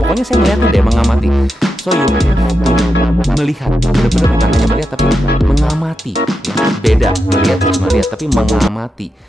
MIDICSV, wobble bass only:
0, 0, Header, 1, 2, 480
1, 0, Start_track
1, 0, Tempo, 582524
1, 1815, Time_signature, 4, 2, 24, 8
1, 7150, End_track
2, 0, Start_track
2, 0, Title_t, "Wobble bass"
2, 0, Program_c, 0, 39
2, 273, Note_on_c, 0, 37, 94
2, 730, Note_off_c, 0, 37, 0
2, 752, Note_on_c, 0, 37, 94
2, 970, Note_off_c, 0, 37, 0
2, 992, Note_on_c, 0, 37, 96
2, 1210, Note_off_c, 0, 37, 0
2, 1713, Note_on_c, 0, 37, 93
2, 1800, Note_off_c, 0, 37, 0
2, 1816, Note_on_c, 0, 30, 96
2, 1929, Note_off_c, 0, 30, 0
2, 1953, Note_on_c, 0, 34, 96
2, 2650, Note_off_c, 0, 34, 0
2, 2673, Note_on_c, 0, 30, 96
2, 2760, Note_off_c, 0, 30, 0
2, 3016, Note_on_c, 0, 28, 94
2, 3369, Note_off_c, 0, 28, 0
2, 3391, Note_on_c, 0, 34, 96
2, 3849, Note_off_c, 0, 34, 0
2, 4112, Note_on_c, 0, 30, 94
2, 4570, Note_off_c, 0, 30, 0
2, 4591, Note_on_c, 0, 34, 95
2, 4695, Note_off_c, 0, 34, 0
2, 5655, Note_on_c, 0, 37, 97
2, 5769, Note_off_c, 0, 37, 0
2, 5792, Note_on_c, 0, 42, 97
2, 6490, Note_off_c, 0, 42, 0
2, 6510, Note_on_c, 0, 37, 94
2, 6598, Note_off_c, 0, 37, 0
2, 6855, Note_on_c, 0, 35, 95
2, 7150, Note_off_c, 0, 35, 0
2, 7150, End_track
0, 0, End_of_file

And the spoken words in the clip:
Pokoknya saya ngelihatnya deh mengamati. So you have to melihat. Bener-bener bukan hanya melihat tapi mengamati ya. Beda. Melihat sih cuma lihat tapi mengamati.